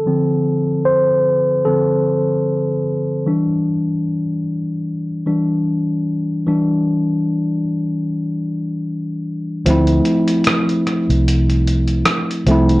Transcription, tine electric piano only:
X:1
M:4/4
L:1/8
Q:"Swing 16ths" 1/4=75
K:Dm
V:1 name="Tine electric piano"
A2 c2 A3 z | z8 | z8 | [F,A,CE]3 z4 [F,A,CE] |]
V:2 name="Tine electric piano" clef=bass
[D,F,C] z3 [D,F,C] z3 | [E,G,D]3 z2 [E,G,D] z2 | [E,G,D]3 z4 z | z8 |]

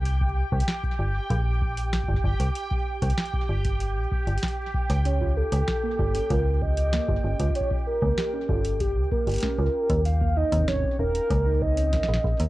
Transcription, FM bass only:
X:1
M:4/4
L:1/16
Q:1/4=96
K:Bbm
V:1 name="FM bass" clef=bass
C,,2 z C,, z2 =G,,, z B,,,4 z G,,, G,,, C,, | z3 C,, z2 =G,,,3 B,,, z G,,, z3 D,,- | D,,2 z D,, z2 =G,,, z D,,4 z G,,, G,,, D,, | z3 D,, z2 =G,,,3 D,, z G,,, z D,, z E,,- |
E,,2 z E,, z2 E,,, z D,,4 z B,,, B,,, E,, |]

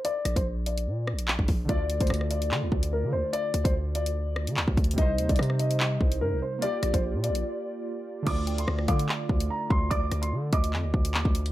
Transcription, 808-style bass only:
X:1
M:4/4
L:1/16
Q:1/4=146
K:Dphr
V:1 name="808-style bass" clef=bass
z2 B,,, B,,,4- B,,, B,,2- B,,/2 B,,,2- B,,,/2 B,,, B,,,2 | D,,3 D,, D,,4 D, D,, D,,3 D, D,, z | z2 D,, D,,8 D, D,, D,, D,,2 | C,,2 E,, C,, C,6 C,,2 G,, C,, z2 |
z2 B,,, B,,,2 B,,3/2 B,,,3/2 z8 | D,,4 D,,2 D,2 z2 D,,2 z2 D,,2 | D,,2 D,,2 D,2 D,,2 F,, D,, D,,2 E,, D,,3 |]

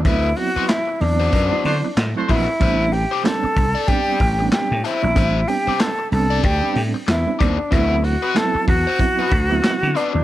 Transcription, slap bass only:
X:1
M:4/4
L:1/16
Q:"Swing 16ths" 1/4=94
K:Ador
V:1 name="Slap bass" clef=bass
D,,2 z4 E,,2 F,, z D, z A,, z _B,,, z | A,,,3 z3 C,, z3 A,,,2 z A,, z _B,,, | A,,,2 z4 C,,2 D,, z A,, z E,, z ^D,, z | D,,3 z3 E,, z3 D,,2 z D, z ^D,, |]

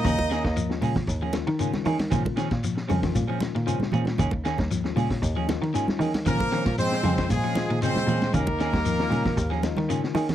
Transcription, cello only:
X:1
M:4/4
L:1/16
Q:1/4=116
K:Ebdor
V:1 name="Cello" clef=bass
E,,2 z E,,3 B,, z E,,2 z E,3 E, z | B,,2 z B,,3 F,, z B,,2 z B,,3 B,, z | E,,2 z E,,3 B,, z E,,2 z E,3 E, z | B,,2 z B,,3 F,, z B,,2 z B,,3 B,, z |
E,,2 z E,,3 B,, z E,,2 z E,3 E, z |]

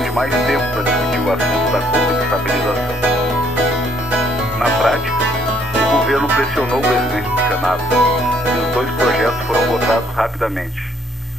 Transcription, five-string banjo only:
X:1
M:4/4
L:1/8
Q:1/4=221
K:E
V:1 name="Five-string banjo"
B, E E E B, E E E | B,2 B, E E B, E E | B, E E E B, E E E | E B, E B, E E B, E |
C A, E A, E A A, E | A, E A, A E A, C E | B, D F A B, F A D | E E B, E E E B, E |
B, E E E E E E E | [G,B,EG] z6 z |]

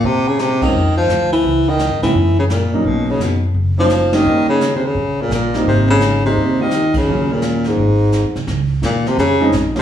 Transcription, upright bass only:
X:1
M:4/4
L:1/8
Q:"Swing" 1/4=171
K:Ab
V:1 name="Upright bass" clef=bass
B,,4 F,,2 =D,,2 | D,,2- (3D,, A,, D, _G,,3 z | =B,,,2 ^F,,2 ^F,,,4 | E,,4 B,,,2 B,,,2 |
A,,,4 E,,4 | E,,4 A,,,2- (3A,,, E,, C,, | [K:Db] D,,2 E,,2 F,,2 B,,,2 |]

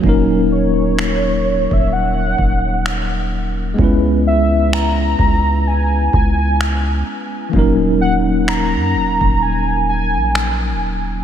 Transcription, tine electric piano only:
X:1
M:4/4
L:1/8
Q:"Swing 16ths" 1/4=64
K:D#phr
V:1 name="Tine electric piano"
[F,A,CDA]8 | [G,B,CEB]8 | [E,F,A,CDA]8 |]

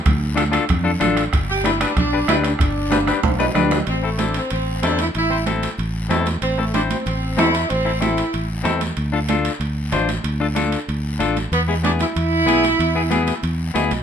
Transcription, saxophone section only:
X:1
M:4/4
L:1/8
Q:1/4=188
K:Am
V:1 name="Saxophone section"
z8 | z G E D D2 E D- | D6- D z | C A, D C C2 D E |
E2 z6 | C A, D C C2 E2 | C2 E3 z3 | z8 |
z8 | B, ^G, D E4- E- | E6 z2 |]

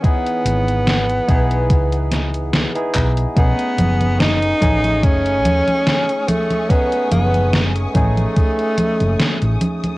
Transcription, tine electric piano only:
X:1
M:4/4
L:1/16
Q:"Swing 16ths" 1/4=72
K:Bmix
V:1 name="Tine electric piano"
[B,DEG]6 [B,DEG]6- [B,DEG] [B,DEG]3 | [A,CDG]6 [A,CDG]8- [A,CDG]2 | [A,CDG]6 [A,CDG]8- [A,CDG]2 |]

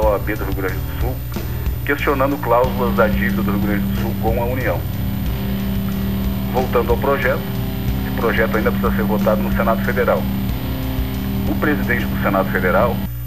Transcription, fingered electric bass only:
X:1
M:4/4
L:1/8
Q:1/4=92
K:Cm
V:1 name="Fingered electric bass" clef=bass
C,,,2 E,,,2 E,,,2 B,,,2 | C,,,2 E,,, G,,, B,,, A,,, E,,, C,,, | C,,,2 E,,,2 E,,,2 B,,,2 | C,,,2 E,,, G,,, B,,, A,,, E,,, C,,, |
C,,,2 E,,,2 E,,,2 B,,,2 |]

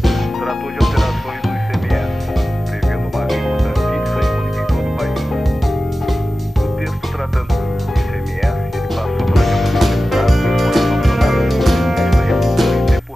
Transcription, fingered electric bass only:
X:1
M:4/4
L:1/8
Q:"Swing" 1/4=129
K:Fdor
V:1 name="Fingered electric bass" clef=bass
A,,, z2 A,,, A,,, z3 | F,,,2 A,,,2 B,,, C,, D,,2 | B,,,2 A,,,2 E,, C,, D,,2 | F,,,2 A,,,2 G,,,2 F,,,2 |
G,,,2 F,,,2 G,,, G,,, F,,,2 | [K:Gdor] G,,,2 B,,, G,,, B,,,2 A,,, C,, | C,,2 E,, F,, G,,, A,,, B,,, F,,, |]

